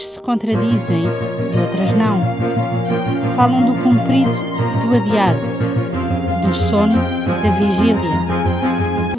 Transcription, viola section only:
0.54 0.69 F3 soft
0.54 0.69 A#3 soft
0.71 0.78 C#4 soft
0.71 0.78 F4 soft
0.87 0.94 A#3 soft
0.87 0.94 C#4 soft
1.04 1.20 F3 soft
1.04 1.20 A#3 soft
1.22 1.28 C#4 soft
1.22 1.29 F4 soft
1.39 1.45 A#3 soft
1.39 1.45 C#4 soft
1.56 1.71 F3 soft
1.56 1.71 A#3 soft
1.89 2.04 F3 soft
1.89 2.04 A#3 soft
2.06 2.13 C#4 soft
2.06 2.13 F4 soft
2.22 2.29 A#3 soft
2.22 2.29 C#4 soft
2.40 2.55 F3 soft
2.40 2.55 A#3 soft
2.57 2.63 C#4 soft
2.57 2.63 F4 soft
2.73 2.80 A#3 soft
2.73 2.79 C#4 soft
2.89 3.05 F3 soft
2.89 3.05 A#3 soft
3.07 3.13 C#4 soft
3.07 3.13 F4 soft
3.24 3.39 F3 soft
3.24 3.39 A#3 soft
3.41 3.48 C#4 soft
3.41 3.48 F4 soft
3.58 3.64 A#3 soft
3.58 3.64 C#4 soft
3.75 3.90 F3 medium
3.75 3.90 A#3 soft
3.92 3.98 C#4 soft
3.92 3.98 F4 soft
4.08 4.15 A#3 soft
4.08 4.15 C#4 soft
4.24 4.40 F3 soft
4.24 4.40 A#3 soft
4.59 4.74 F3 soft
4.59 4.74 A#3 soft
4.76 4.82 C#4 soft
4.76 4.82 F4 soft
4.92 4.99 A#3 soft
4.92 4.98 C#4 soft
5.09 5.24 F3 medium
5.09 5.24 A#3 medium
5.25 5.32 C#4 soft
5.25 5.32 F4 soft
5.42 5.49 A#3 soft
5.42 5.49 C#4 soft
5.59 5.75 F3 soft
5.59 5.75 A#3 soft
5.76 5.83 C#4 soft
5.76 5.83 F4 soft
5.93 6.09 F3 medium
5.93 6.08 C4 medium
6.09 6.16 C4 soft
6.09 6.16 G#4 soft
6.27 6.33 G#3 soft
6.27 6.34 F4 soft
6.43 6.59 F3 medium
6.43 6.59 C4 soft
6.60 6.67 C4 soft
6.60 6.67 G#4 soft
6.77 6.83 G#3 soft
6.77 6.84 F4 soft
6.94 7.09 F3 medium
6.94 7.09 C4 soft
7.27 7.43 F3 medium
7.27 7.43 C4 medium
7.44 7.51 C4 soft
7.44 7.51 G#4 soft
7.61 7.68 G#3 soft
7.61 7.68 F4 soft
7.78 7.94 F3 medium
7.78 7.94 C4 medium
7.95 8.02 C4 soft
7.95 8.02 G#4 soft
8.12 8.19 G#3 soft
8.12 8.19 F4 soft
8.28 8.44 F3 medium
8.28 8.44 C4 medium
8.45 8.52 C4 medium
8.45 8.52 G#4 soft
8.62 8.78 F3 medium
8.62 8.78 C4 medium
8.79 8.86 C4 soft
8.79 8.86 G#4 soft
8.96 9.03 G#3 soft
8.96 9.03 F4 soft

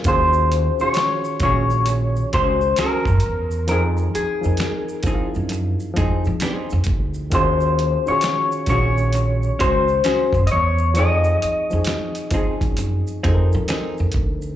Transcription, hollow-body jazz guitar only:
1.43 1.63 C#4 medium
1.43 1.64 F#4 medium
1.43 1.64 G#4 medium
1.88 muted hollow-body jazz guitar stroke soft
2.33 2.44 C4 medium
2.33 2.45 F4 medium
2.33 2.45 G4 medium
2.44 2.59 C#4 medium
2.44 2.59 F#4 medium
2.44 2.59 G#4 medium
2.79 3.04 C#4 medium
2.79 3.05 F#4 medium
2.79 3.05 G#4 medium
5.06 5.26 C4 medium
5.06 5.26 D#4 medium
5.06 5.27 G#4 medium
5.51 muted hollow-body jazz guitar stroke soft
5.96 6.22 C4 medium
5.96 6.23 D#4 medium
5.96 6.23 G#4 medium
6.42 6.53 B3 medium
6.42 6.54 D4 medium
6.42 6.69 G#4 medium
6.53 6.68 C4 medium
6.53 6.68 D#4 medium
8.69 8.89 C#4 medium
8.69 8.90 F#4 medium
8.69 8.90 G#4 medium
9.15 muted hollow-body jazz guitar stroke soft
9.59 9.86 C#4 medium
9.59 9.86 F#4 medium
9.59 9.86 G#4 medium
10.04 10.31 C#4 medium
10.04 10.31 F#4 medium
10.04 10.32 G#4 medium
12.34 12.54 C4 medium
12.34 12.54 D#4 medium
12.34 12.54 G#4 medium
12.78 muted hollow-body jazz guitar stroke soft
13.23 13.50 C4 medium
13.23 13.50 D#4 medium
13.23 13.50 G#4 medium
13.68 13.95 C4 medium
13.68 13.95 D#4 medium
13.68 13.95 G#4 medium

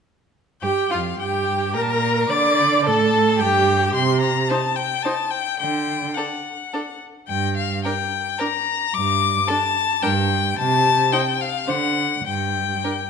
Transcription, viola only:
0.63 0.89 G4 medium
0.92 1.00 F4 soft
1.20 1.77 G4 medium
1.75 2.32 A#4 medium
2.31 2.88 D5 medium
2.87 3.42 A4 medium
3.41 3.95 G4 medium
4.50 4.58 D#4 soft
5.05 5.13 D#4 soft
6.18 6.26 D4 soft
6.73 6.81 D4 soft
7.85 7.93 D4 soft
8.40 8.48 D4 soft
9.50 9.58 D4 soft
10.02 10.10 D4 soft
11.13 11.21 D#4 soft
11.68 11.76 D4 soft
12.84 12.92 D4 soft

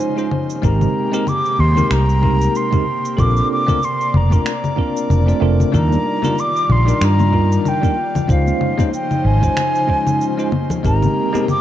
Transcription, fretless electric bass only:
0.63 0.85 G#1 loud
1.59 1.81 D#2 loud
1.91 2.46 C2 loud
3.18 3.40 A#1 medium
4.14 4.36 F1 loud
5.10 5.32 F1 medium
5.42 5.63 F1 medium
5.74 5.95 D#2 loud
6.69 6.91 A#1 medium
7.01 7.57 G2 loud
8.29 8.51 C#2 medium
9.25 9.46 G#1 loud
10.84 11.06 G#1 loud

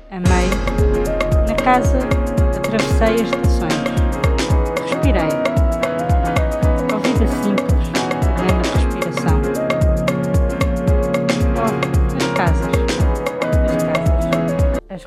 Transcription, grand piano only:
0.24 0.57 F3 medium
0.24 0.58 A#3 medium
0.24 0.58 C4 medium
0.24 0.59 C#4 medium
0.24 0.59 G#4 loud
0.66 0.87 F3 medium
0.66 0.87 A#3 medium
0.66 0.88 C4 medium
0.66 0.88 C#4 medium
0.66 0.89 G#4 medium
0.92 1.46 F3 medium
0.92 1.47 A#3 medium
0.92 1.47 C4 medium
0.92 1.48 C#4 medium
0.92 1.48 F4 medium
1.56 1.90 F3 medium
1.56 1.91 G#3 medium
1.56 1.90 A#3 medium
1.56 1.91 C#4 medium
1.56 1.92 D#4 medium
1.98 2.30 F3 medium
1.98 2.31 A#3 medium
1.98 2.31 C4 medium
1.98 2.32 C#4 medium
1.98 2.32 G#4 medium
2.36 2.70 F3 medium
2.36 2.71 G#3 medium
2.36 2.70 A#3 medium
2.36 2.71 C#4 medium
2.36 2.71 G#4 medium
2.78 2.99 F3 medium
2.78 3.00 A#3 medium
2.78 3.00 C4 medium
2.78 3.01 C#4 medium
2.78 3.01 G#4 loud
3.05 3.59 F3 medium
3.05 3.59 A#3 medium
3.05 3.59 C4 medium
3.05 3.60 C#4 medium
3.05 3.60 F4 loud
3.69 4.02 F3 medium
3.69 4.03 A#3 medium
3.69 4.03 C4 medium
3.69 4.04 C#4 medium
3.69 4.04 D#4 loud
4.11 4.43 F3 medium
4.11 4.43 A#3 medium
4.11 4.44 C4 medium
4.11 4.44 C#4 medium
4.11 4.44 G#4 medium
4.48 4.82 E3 medium
4.48 4.82 B3 medium
4.48 4.83 C#4 medium
4.48 4.83 D#4 medium
4.48 4.84 G#4 medium
4.90 5.12 E3 medium
4.90 5.12 B3 medium
4.90 5.13 C#4 medium
4.90 5.13 D#4 medium
4.90 5.14 F#4 medium
5.17 5.71 E3 medium
5.17 5.71 B3 medium
5.17 5.72 C#4 medium
5.17 5.72 D#4 medium
5.17 5.73 A#4 medium
5.81 6.15 E3 medium
5.81 6.15 B3 medium
5.81 6.16 C#4 medium
5.81 6.16 D#4 medium
5.81 6.17 B4 medium
6.23 6.55 E3 medium
6.23 6.56 B3 medium
6.23 6.56 C#4 medium
6.23 6.56 D#4 medium
6.23 6.57 B4 medium
6.61 6.95 E3 medium
6.61 6.95 B3 medium
6.61 6.95 C#4 medium
6.61 6.96 D#4 medium
6.61 6.96 B4 medium
7.03 7.24 E3 medium
7.03 7.24 B3 medium
7.03 7.25 C#4 medium
7.03 7.25 D#4 medium
7.03 7.26 G#4 medium
7.29 7.83 E3 medium
7.29 7.84 B3 medium
7.29 7.84 C#4 medium
7.29 7.85 D#4 medium
7.29 7.85 B4 medium
7.94 8.27 E3 medium
7.94 8.28 B3 medium
7.94 8.28 C#4 medium
7.94 8.29 D#4 medium
7.94 8.29 F#4 loud
7.94 8.20 G#5 medium
8.22 8.47 E5 medium
8.36 8.67 E3 medium
8.36 8.68 B3 medium
8.36 8.68 C#4 medium
8.36 8.69 D#4 medium
8.36 8.69 G#4 loud
8.48 8.73 D#5 medium
8.73 9.07 F3 medium
8.73 9.07 A#3 medium
8.73 9.08 C4 medium
8.73 9.08 C#4 medium
8.73 9.09 G#4 medium
9.15 9.36 F3 medium
9.15 9.37 A#3 medium
9.15 9.37 C4 medium
9.15 9.38 C#4 medium
9.15 9.38 G#4 medium
9.42 9.96 F3 medium
9.42 9.96 A#3 medium
9.42 9.97 C4 medium
9.42 9.97 C#4 medium
9.42 9.98 G#4 medium
10.06 10.40 F3 medium
10.06 10.41 G#3 medium
10.06 10.40 A#3 medium
10.06 10.41 C#4 medium
10.06 10.42 F4 medium
10.48 10.80 F3 medium
10.48 10.80 A#3 medium
10.48 10.81 C4 medium
10.48 10.81 C#4 medium
10.48 10.82 F4 medium
10.86 11.19 F3 medium
10.86 11.20 G#3 medium
10.86 11.20 A#3 medium
10.86 11.21 C#4 medium
10.86 11.21 G#4 medium
11.28 11.49 F3 medium
11.28 11.49 A#3 medium
11.28 11.50 C4 medium
11.28 11.50 C#4 medium
11.28 11.51 G#4 medium
11.54 12.08 F3 medium
11.54 12.09 A#3 medium
11.54 12.09 C4 medium
11.54 12.09 C#4 medium
11.54 11.62 F#4 medium
11.64 12.13 G#4 loud
12.18 12.52 F3 medium
12.18 12.52 A#3 medium
12.18 12.53 C4 medium
12.18 12.53 C#4 medium
12.18 12.54 A#4 loud
12.60 12.92 F3 medium
12.60 12.93 A#3 medium
12.60 12.93 C4 medium
12.60 12.94 C#4 medium
12.60 12.94 G#4 medium
12.98 13.32 E3 medium
12.98 13.32 B3 medium
12.98 13.32 C#4 medium
12.98 13.33 D#4 medium
12.98 13.33 G#4 medium
13.40 13.61 E3 medium
13.40 13.62 B3 medium
13.40 13.62 C#4 medium
13.40 13.63 D#4 medium
13.40 13.63 B4 medium
13.67 13.73 D#3 medium
13.67 14.21 B3 medium
13.67 14.21 C#4 medium
13.67 14.22 D#4 medium
13.67 14.22 G#4 medium
13.73 14.24 E3 medium
14.31 14.64 E3 medium
14.31 14.65 B3 medium
14.31 14.65 C#4 medium
14.31 14.66 D#4 medium
14.31 14.66 G#4 medium
14.73 14.79 E3 medium
14.73 14.79 B3 medium
14.73 14.79 C#4 medium
14.73 14.79 D#4 medium

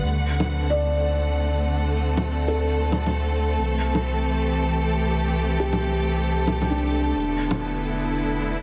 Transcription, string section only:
0.00 3.59 D3 medium
0.00 0.97 B4 medium
0.00 3.60 F#5 medium
0.08 8.62 A3 medium
0.24 7.15 C4 medium
0.38 8.62 A4 medium
3.60 7.15 E3 medium
3.83 8.23 G4 medium
7.15 8.62 D3 medium
7.22 8.62 B3 medium
7.29 8.62 E4 medium

